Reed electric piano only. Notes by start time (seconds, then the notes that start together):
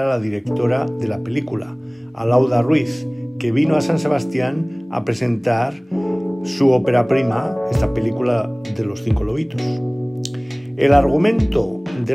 0.45 B2 B3 D4
0.51 A4
2.28 B2 B3
2.32 C#4 B4
2.38 D4
3.63 F#3 C#4 E4
3.69 G4
3.75 A4
5.91 F#3 C#4 E4
5.97 G#4
6.03 A4
6.84 A4 C#5
7.11 C#5 E5
7.31 F#5
7.56 A4 C#5
7.71 B2 B3 D4
7.76 A4
9.54 B2 B3
9.58 D4 F#4
10.91 F#3 C#4
10.95 E4 G4
11.04 A4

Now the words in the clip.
a la directora de la película, a Lauda Ruiz, que vino a San Sebastián a presentar su ópera prima, esta película de los cinco lobitos. El argumento de